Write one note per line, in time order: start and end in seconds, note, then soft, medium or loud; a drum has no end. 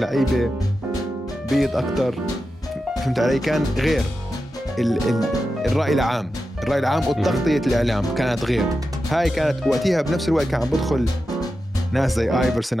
0.00 0.26 A#1 medium
0.14 0.58 G3 medium
0.14 0.58 G#3 medium
0.14 0.59 C4 medium
0.14 0.59 D4 medium
0.26 0.59 D2 medium
0.26 kick soft
0.26 snare medium
0.26 hi-hat pedal medium
0.60 0.80 G2 medium
0.60 brush sweep soft
0.60 kick soft
0.60 snare soft
0.81 1.26 G3 medium
0.81 1.26 G#3 medium
0.81 1.27 C4 medium
0.81 1.27 F4 medium
0.81 muted upright bass stroke soft
0.94 1.27 F2 medium
0.94 kick soft
0.94 snare medium
0.94 hi-hat pedal medium
1.28 1.60 D#2 medium
1.28 1.50 D5 medium
1.28 brush sweep soft
1.28 kick soft
1.28 snare soft
1.48 snare medium
1.48 ride medium
1.52 1.82 D#5 medium
1.61 1.94 E2 medium
1.61 hi-hat pedal medium
1.82 1.94 F3 medium
1.82 1.94 G3 medium
1.82 1.95 A#3 medium
1.82 1.95 D4 medium
1.95 2.28 F2 medium
1.95 brush sweep soft
1.95 kick soft
1.95 snare soft
2.17 2.28 F3 medium
2.17 2.28 G3 medium
2.17 2.29 A#3 medium
2.17 2.29 D4 medium
2.28 2.61 E2 medium
2.28 kick soft
2.28 snare medium
2.28 hi-hat pedal soft
2.62 2.82 D#2 medium
2.62 2.85 D#5 medium
2.62 brush sweep soft
2.62 kick soft
2.62 snare soft
2.83 muted upright bass stroke soft
2.87 3.17 F5 medium
2.96 3.29 D2 medium
2.96 kick soft
2.96 snare medium
2.96 hi-hat pedal medium
3.17 3.29 F3 medium
3.17 3.29 G3 medium
3.17 3.30 A#3 medium
3.17 3.30 D4 medium
3.29 3.63 A#1 medium
3.29 snare soft
3.41 snare soft
3.51 3.63 F3 medium
3.51 3.63 G3 medium
3.51 3.63 A#3 medium
3.51 3.64 D4 medium
3.51 snare medium
3.64 3.97 G1 medium
3.64 snare medium
3.64 hi-hat pedal medium
3.75 snare medium
3.86 snare medium
3.97 4.31 F#1 medium
3.97 brush sweep soft
3.97 kick medium
3.97 snare soft
3.97 crash medium
4.31 4.51 C#2 medium
4.31 kick soft
4.31 snare medium
4.31 hi-hat pedal medium
4.52 4.67 C5 medium
4.52 muted upright bass stroke soft
4.52 snare soft
4.65 4.98 F#2 medium
4.65 4.88 C#5 medium
4.65 brush sweep soft
4.65 kick soft
4.65 snare soft
4.89 5.00 F#4 medium
4.98 5.32 A#2 medium
4.98 5.31 D#3 medium
4.98 5.33 G#3 medium
4.98 5.33 A#3 medium
4.98 5.34 C#4 medium
4.98 5.00 A4 soft
4.98 kick soft
4.98 snare medium
4.98 hi-hat pedal medium
5.03 5.21 A#4 medium
5.20 5.34 C#5 medium
5.20 snare soft
5.33 5.65 A2 medium
5.33 5.52 D#3 medium
5.33 5.52 G3 medium
5.33 5.52 A3 medium
5.33 5.53 C4 medium
5.33 5.55 C5 medium
5.33 brush sweep soft
5.33 kick soft
5.33 snare soft
5.56 5.63 D#5 medium
5.66 5.99 G2 medium
5.66 kick soft
5.66 snare medium
5.66 hi-hat pedal medium
5.87 5.99 D#3 medium
5.87 5.99 F#3 medium
5.87 5.99 A#3 medium
5.87 5.99 C4 medium
6.00 6.33 G#2 medium
6.00 brush sweep soft
6.00 kick soft
6.00 snare soft
6.33 6.67 F#2 medium
6.33 kick soft
6.33 snare medium
6.33 hi-hat pedal medium
6.55 6.88 D5 medium
6.55 kick soft
6.67 7.00 G2 medium
6.67 brush sweep soft
6.67 kick soft
6.67 snare soft
6.91 7.02 F5 medium
7.01 7.34 D2 medium
7.01 kick soft
7.01 snare medium
7.01 hi-hat pedal medium
7.06 7.24 F5 medium
7.22 7.66 F3 medium
7.22 7.67 G3 medium
7.22 7.67 A#3 medium
7.22 7.67 D4 medium
7.22 snare soft
7.35 7.55 A#1 medium
7.35 brush sweep soft
7.35 kick soft
7.35 snare soft
7.57 muted upright bass stroke soft
7.68 8.01 G#1 medium
7.68 kick soft
7.68 snare medium
7.68 hi-hat pedal medium
7.90 snare soft
8.02 8.35 A1 medium
8.02 8.22 F3 medium
8.02 8.22 G3 medium
8.02 8.22 C4 medium
8.02 8.22 E4 medium
8.02 brush sweep soft
8.02 kick soft
8.02 snare soft
8.36 8.68 B1 medium
8.36 kick soft
8.36 snare medium
8.36 hi-hat pedal medium
8.57 8.69 F3 medium
8.57 8.69 G#3 medium
8.57 8.69 B3 medium
8.57 8.70 D#4 medium
8.57 snare soft
8.69 9.02 C#2 medium
8.69 mid tom soft
8.82 mid tom medium
8.93 mid tom medium
9.03 9.36 D#2 medium
9.03 snare medium
9.03 hi-hat pedal medium
9.25 kick medium
9.25 crash medium
9.29 9.59 C5 medium
9.37 9.70 C2 medium
9.37 brush sweep soft
9.62 9.72 D#5 medium
9.71 9.91 A#1 medium
9.71 kick soft
9.71 snare medium
9.71 hi-hat pedal medium
9.92 muted upright bass stroke soft
10.05 10.38 D#2 medium
10.05 10.24 D#3 medium
10.05 10.24 G3 medium
10.05 10.24 A#3 medium
10.05 10.25 D4 medium
10.05 brush sweep soft
10.05 kick soft
10.05 snare soft
10.39 10.72 C2 medium
10.39 kick soft
10.39 snare medium
10.39 hi-hat pedal medium
10.60 snare soft
10.72 11.05 C#2 medium
10.72 10.92 F3 medium
10.72 10.92 G#3 medium
10.72 10.92 B3 soft
10.72 10.92 D#4 medium
10.72 brush sweep soft
10.72 kick soft
10.72 snare soft
11.06 11.26 D#2 medium
11.06 kick soft
11.06 snare medium
11.06 hi-hat pedal medium
11.28 11.39 F3 medium
11.28 11.40 G#3 medium
11.28 11.40 B3 medium
11.28 11.40 C#4 medium
11.28 muted upright bass stroke soft
11.28 snare soft
11.40 11.73 G2 medium
11.40 brush sweep medium
11.40 kick soft
11.40 snare soft
11.74 12.07 F2 medium
11.74 kick soft
11.74 snare medium
11.74 hi-hat pedal medium
11.97 12.28 C5 medium
12.08 12.41 D#2 medium
12.08 brush sweep medium
12.08 kick soft
12.08 snare soft
12.29 12.41 F3 medium
12.29 12.41 G3 medium
12.29 12.41 A#3 medium
12.29 12.42 C4 medium
12.29 12.43 D#5 medium
12.42 12.58 D2 medium
12.42 12.57 D#5 medium
12.42 kick soft
12.42 snare medium
12.42 hi-hat pedal medium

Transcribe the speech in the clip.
لعيبة بيض أكثر فهمت علي؟ كان غير ال ال الرأي العام. الرأي العام وتغطية الإعلام كانت غير. هاي كانت وقتها بنفس الوقت كان عم بدخل ناس زي ايفرسون